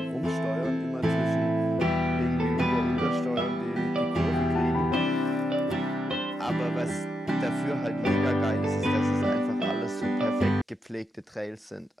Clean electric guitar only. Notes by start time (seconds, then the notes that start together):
1.81 G4
2.40 A4
2.60 B4
2.98 D5
3.37 E5
3.96 D5
4.94 C5
5.52 D5
5.71 E5
6.11 C5
8.05 G4
8.64 A4
8.83 B4
9.23 D5
9.62 E5
10.21 D5